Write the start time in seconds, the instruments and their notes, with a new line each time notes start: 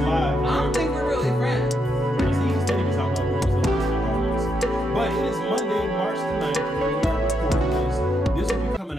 Already playing: 808-style bass B1, synth keys D3 A3 B3 C#4 F#4, analog synth pad A4 B4 C#5 B5
0.52 808-style bass A1
0.74 cross-stick, closed hi-hat
0.88 808-style bass B1
1.23 808-style bass B2
1.71 closed hi-hat
2.17 808-style bass F#2, synth keys C#3 A3 B3 C#4, kick
2.22 synth keys D3 F#4
2.67 cross-stick, closed hi-hat
3.16 closed hi-hat
3.42 808-style bass F#2, kick, closed hi-hat
3.63 808-style bass A1, synth keys E3 A3 B3 C#4, analog synth pad A4 G5, kick, closed hi-hat
3.67 synth keys G4
4.61 cross-stick, closed hi-hat
5.58 closed hi-hat
6.55 synth keys B4, cross-stick, closed hi-hat
6.81 synth keys C#5
7.03 808-style bass A1, synth keys E5, kick, closed hi-hat
7.30 synth keys C#5, closed hi-hat
7.50 808-style bass B1, synth keys D3 A3 B3 C#4, analog synth pad B4, kick, closed hi-hat
7.54 synth keys E4
7.61 synth keys F#4
8.00 808-style bass F#2
8.26 808-style bass A1, kick
8.49 cross-stick, closed hi-hat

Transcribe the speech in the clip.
live. I don't think we're really friends. Because he steady be talking about doing stuff that's going to harm us. But it is Monday, March the 9th, when we are recording this. This will be coming